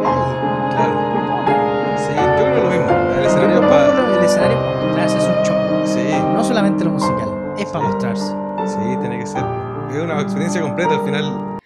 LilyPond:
<<
  \new Staff \with { instrumentName = "Violin" } { \time 3/4 \key c \minor \tempo 4 = 78 aes'2 bes'4 | a'8 b'8 c''4 d''4 | ees''2~ ees''8 r8 | \key g \minor r2. |
r2. | }
  \new Staff \with { instrumentName = "Grand piano" } { \time 3/4 \key c \minor <c'' aes'' c'''>4 <bes' bes''>4 <aes' f'' aes''>4 | <fis' d'' fis''>4 <f' f''>8 <ees' ees''>16 <ees' ees''>16 <d' b' d''>4 | <c' g' c''>2 <g' g''>4 | \key g \minor <c'' c'''>4 <bes' bes''>4 <a' a''>4 |
<g' g''>4. r8 <bes' bes''>4 | }
  \new Staff \with { instrumentName = "Grand piano" } { \clef bass \time 3/4 \key c \minor f,,8 <d aes d'>8 <d aes d'>8 <d aes d'>8 <d aes d'>8 <d aes d'>8 | fis,,8 <d a c'>8 g,,8 <ees g c'>8 g,,8 <f g b>8 | c,8 <ees g c'>8 <ees g c'>8 <ees g c'>8 <ees g c'>8 <ees g c'>8 | \key g \minor g,,8 d8 g8 d'8 g8 d8 |
bes,,8 d8 g8 d'8 g8 d8 | }
>>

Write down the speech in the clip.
calle. No, Claro. propone algo. Sí, yo creo lo mismo. El Yo escenario es propongo pa- lo- el escenario es para mostrarse, es un show. Sí, No solamente lo musical, es para mostrarse. sí, tiene que ser. po. Es una experiencia completa. Al final,